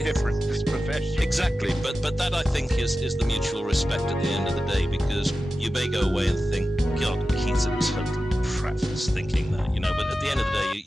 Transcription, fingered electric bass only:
0.00 0.13 G#1 medium
0.16 0.63 G#1 loud
0.67 1.14 G#1 medium
1.18 1.41 B1 medium
1.43 1.67 G#1 medium
1.68 1.80 G#1 medium
1.94 2.41 G#1 medium
2.45 2.69 F1 medium
2.71 3.18 F#1 medium
3.21 3.45 F#1 medium
3.73 4.45 F#1 loud
4.48 4.72 F#1 medium
4.74 4.98 F#1 medium
5.00 5.98 F#1 medium
6.02 6.25 F#2 loud
6.27 6.74 G#1 medium
6.79 7.02 D#2 medium
7.04 7.27 G#1 medium
7.29 7.76 G#1 medium
7.80 8.27 G#1 medium
8.32 8.55 B1 medium
8.56 8.80 G#1 medium
8.82 8.94 G#1 medium
9.08 9.55 G#1 medium
9.59 9.82 G#1 medium
9.84 10.32 F#1 medium
10.36 10.60 F#1 medium

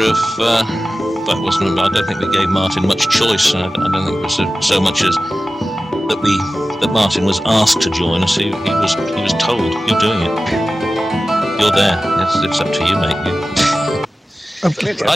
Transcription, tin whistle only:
0.08 0.27 E6 loud
0.25 0.39 D6 loud
0.39 0.57 C6 medium
0.56 0.71 B5 loud
0.70 0.87 A5 medium
0.85 1.00 C6 loud
1.00 1.06 C6 loud
1.17 1.32 A5 loud
1.30 1.49 B5 loud
1.47 1.62 E6 loud
1.61 1.79 D6 medium
1.77 1.91 E6 loud
1.92 2.04 G6 loud
2.04 2.09 G6 medium
2.08 2.23 F#6 loud
2.21 2.54 E6 loud
2.53 2.84 D6 loud
2.84 2.99 D6 loud
3.00 3.16 E6 loud
3.15 3.48 F#6 loud
3.46 3.61 D6 loud
3.62 3.78 D6 medium
3.76 3.94 E6 loud
3.92 4.09 D6 medium
4.08 4.26 C6 medium
4.24 4.38 B5 medium
4.39 4.53 A5 medium
4.55 4.68 B5 medium
4.69 4.87 B5 loud
4.85 5.02 D6 medium
5.01 5.16 E6 loud
5.30 5.48 C6 medium
5.47 5.63 B5 medium
5.62 5.79 A5 medium
5.77 5.91 B5 medium
5.92 6.07 B5 loud
6.07 6.21 D6 medium
6.22 6.37 E6 loud
6.38 6.54 D6 medium
6.53 6.68 C6 medium
6.69 6.82 B5 medium
6.84 7.03 A5 medium
7.01 7.13 B5 medium
7.14 7.33 B5 medium
7.31 7.47 A5 medium
7.45 7.75 B5 loud
7.45 7.50 D6 medium
7.73 8.04 B5 medium
7.73 7.78 C6 medium
8.03 8.08 A5 medium
8.03 8.32 B5 medium
8.54 8.70 D6 loud
8.68 8.86 E6 loud
8.85 9.00 D6 medium
8.99 9.17 C6 medium
9.16 9.32 B5 medium
9.31 9.49 A5 medium
9.48 9.60 B5 medium
9.61 9.78 B5 medium
9.76 9.92 D6 loud
9.91 10.06 E6 loud
10.07 10.23 D6 medium
10.22 10.38 C6 loud
10.37 10.50 B5 loud
10.51 10.66 A5 loud
10.67 10.81 C6 medium
10.83 11.01 C6 loud
10.99 11.15 A5 loud
11.13 11.30 B5 loud
11.28 11.45 E6 loud
11.43 11.59 D6 loud
11.61 11.76 E6 loud
11.74 11.93 G6 loud
11.91 12.07 F#6 loud
12.05 12.36 E6 loud
12.36 12.41 E6 loud
12.40 12.65 D6 loud
12.65 12.84 D6 loud
12.82 12.98 E6 loud
12.96 13.29 F#6 loud
13.27 13.43 D6 loud
13.45 13.60 D6 medium
13.58 13.76 E6 loud
13.74 13.89 D6 medium
13.88 14.05 C6 loud

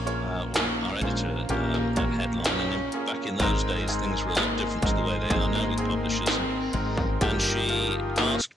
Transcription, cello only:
0.56 1.00 A#3 medium
1.04 1.24 G#3 medium
1.52 2.49 A#3 medium
2.47 3.18 C#4 medium
4.36 4.80 A#3 medium
4.85 5.33 G#3 medium
5.31 6.29 A#3 medium
6.27 6.98 C4 medium
8.19 8.41 A#3 medium

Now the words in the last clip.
uh, or our editor um, at Headline, and in, back in those days things were a lot different to the way they are now with publishers. And and she asked